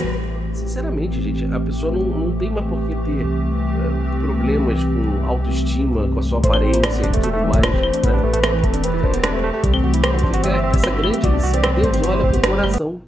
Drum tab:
HH |------------------------------------------------------------------------------------------------|------------------------------------------------------------------------------------------------|------------------------------------------------------------------------------------------------|------------------------------------------------------------------------------------------------|
CL |------------------------------------------------------------------------------------------------|------------------------------------------------------------------------------------------------|------------------------------------------------------------------------------------------------|------------------------------------------------------------------------------------------------|
SD |------------------------------------------------------------------------------------------------|------------------------------------------------------------------------------------------------|------------------------------------------------------------------------------------------------|------------------------------------------------------------------------------------------------|
BD |------------------------------------------------------------------------------------------------|------------------------------------------------------------------------------------------------|------------------------------------------------------------------------------------------------|------------------------------------------------------------------------------------------------|

HH |x-----------------x-----x-----------x-----x-----x-----------------x-----x-----------------x-----|x-----------------x-----x-----------x-----x-----x-----------------x-----x-----------------------|x-----------------x-----x--------x--------x-----x-----------------x-----x-----------------x-----|x-----------------x-----x-----------x-----x-----x-----------------x-----x-----------------x-----|
CL |------x-----------------x-----------------------------------------------x-----------x-----------|------------------------x-----------------------------------------------------------------------|------x-----------------x-----------------------------------------------x-----------x-----------|------------------------x-----------------------------------------------------------x-----------|
SD |------------------------r-----------------------------------------------r-----------------------|------------------------r-----------------------------------------------r-----------------------|------------------------r-----------------------------------------------r-----------------------|------------------------r-----------------------------------------------r-----------------------|
BD |o-----------------------------------o---o---o---------------------o--o--o--o--o-----------------|o-----------------------------------o-----------------------o-----------------------------------|o-----------------------------------o-----------------------------o-----------------------------|o-----------------------------------o-----------------------o---o---o---------------------------|